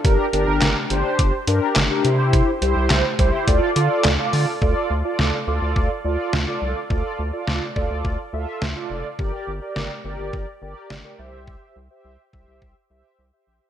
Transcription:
<<
  \new Staff \with { instrumentName = "Analog polysynth" } { \time 4/4 \key d \minor \tempo 4 = 105 <d' g' bes'>16 r16 <d' g' bes'>8. r16 <d' g' c''>8. r16 <d' g' bes'>8 r16 <d' g' bes'>16 <e' g' c''>8~ | <e' g' c''>16 r16 <e' g' c''>8. r16 <e' g' c''>8 <f' a' d''>8 <f' a' d''>8 r16 <f' a' d''>8 r16 | <f' a' d''>8 r16 <f' a' d''>8 r16 <f' a' d''>8. r16 <f' a' d''>8 r16 <f' a' d''>8 r16 | <f' a' d''>8 r16 <f' a' d''>8 r16 <f' a' d''>8. r16 <f' a' e''>8 r16 <f' a' d''>8 r16 |
<g' bes' d''>8 r16 <g' bes' d''>8 r16 <g' bes' d''>8. r16 <g' bes' d''>8 r16 <g' bes' d''>16 <g' c'' e''>8~ | <g' c'' e''>8 r16 <g' c'' e''>8 r16 <g' c'' e''>8. r16 <g' c'' e''>8 r16 <g' c'' e''>8 r16 | }
  \new Staff \with { instrumentName = "Analog synth bass" } { \clef bass \time 4/4 \key d \minor g,,16 r16 g,,16 g,,16 g,,16 r16 g,,16 r16 g,,16 r16 g,16 r16 g,,16 r16 c8~ | c16 r16 c,16 c,16 c,16 r16 c,16 r16 d,16 r16 d16 r16 d,16 r16 d16 r16 | d,16 r16 d,16 r16 d,16 r16 d,16 d,16 d,16 r16 d,16 r16 d,16 r16 c,16 r16 | d,16 r16 d,16 r16 d,16 r16 d,16 d,16 d,16 r16 d,16 r16 d,16 r16 f,,16 r16 |
g,,16 r16 g,,16 r16 g,,16 r16 g,,16 g,,16 g,,16 r16 g,,16 r16 g,,16 r16 c,8~ | c,16 r16 c,16 r16 c,16 r16 c,16 c,16 c,16 r16 c,16 r16 c,16 r16 bes,,16 r16 | }
  \new DrumStaff \with { instrumentName = "Drums" } \drummode { \time 4/4 <hh bd>8 hh8 <hc hh sn>8 hh8 <hh bd>8 hh8 <hc hh sn>8 hh8 | <hh bd>8 hh8 <hc hh sn>8 <hh bd>8 <hh bd>8 hh8 <hc hh sn>8 hho8 | bd4 sn4 bd4 sn4 | bd4 sn8 bd8 bd4 sn4 |
bd4 sn4 bd4 sn4 | bd4 r8 bd8 bd4 r4 | }
>>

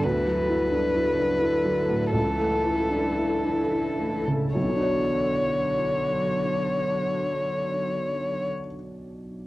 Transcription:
<<
  \new Staff \with { instrumentName = "Violin" } { \time 3/4 \key b \minor \tempo 4 = 73 b'2. | a'2~ a'8 r8 | cis''2.~ | cis''2. | }
  \new Staff \with { instrumentName = "Ambient pad" } { \time 3/4 \key b \minor << { <e' a'>2.~ | <e' a'>2. | <d' cis''>2.~ | <d' cis''>2. | } \\ { fis2. | e2. | fis2.~ | fis2. | } >> }
  \new Staff \with { instrumentName = "Felt piano" } { \time 3/4 \key b \minor \tuplet 3/2 { d,8 fis8 e'8 d'8 e'8 d'8 e'8 fis8 a,8 } | \tuplet 3/2 { cis,8 a8 e'8 d'8 e'8 d'8 e'8 a8 cis8 } | <b,, b, fis d' cis''>2.~ | <b,, b, fis d' cis''>2. | }
  \new Staff \with { instrumentName = "Cello" } { \clef bass \time 3/4 \key b \minor e4 fis8 cis8 d4 | e2~ e8 r8 | d2.~ | d2. | }
>>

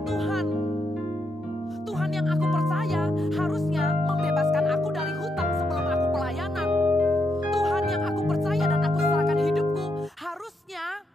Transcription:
\new Staff \with { instrumentName = "Harp" } { \time 6/8 \key aes \major \tempo 4. = 49 << { <c'' ees'' f''>2~ <c'' ees'' f''>8 <c'' c'''>8~ | <c'' c'''>4 <f'' f'''>8 <ees'' ees'''>4 <g'' g'''>8 | <f'' f'''>8 <ees'' ees'''>4 <ees'' ees'''>4 <aes'' aes'''>8 | <g'' g'''>4 <f'' f'''>8 <f'' f'''>4. | } \\ { <aes, aes ees' f'>8 bes8 f'8 bes8 ees8 f'8 | aes,8 ees8 c'8 bes'8 g'8 bes'8 | f,8 c8 c'8 aes'8 c''8 aes'8 | aes,8 ees8 c'8 aes'8 c''8 aes'8 | } >> }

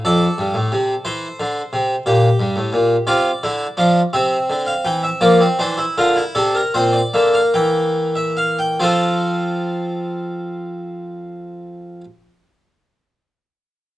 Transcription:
<<
  \new Staff \with { instrumentName = "Harpsichord" } { \time 12/8 \key f \major \tempo 4. = 52 << { d''4. c''2. d''4. | e''8. f''16 g''16 e''16 d''8 c''8 bes'8 a'16 bes'16 c''16 d''16 e''16 f''16 g''8. e''16 f''16 g''16 | <f' a' c''>1. | } \\ { a'2. g'4. f'8 e'8 d'8 | c'4. bes16 c'16 d'16 e'16 f'16 e'16 d'8 c'8 bes2 | c'1. | } >> }
  \new Staff \with { instrumentName = "Harpsichord" } { \clef bass \time 12/8 \key f \major f,8 g,16 a,16 c8 e8 d8 c8 bes,8 g,16 a,16 bes,8 c8 d8 f8 | c8 d8 e8 f8 e8 d8 c8 bes,8 d8 e4. | f1. | }
>>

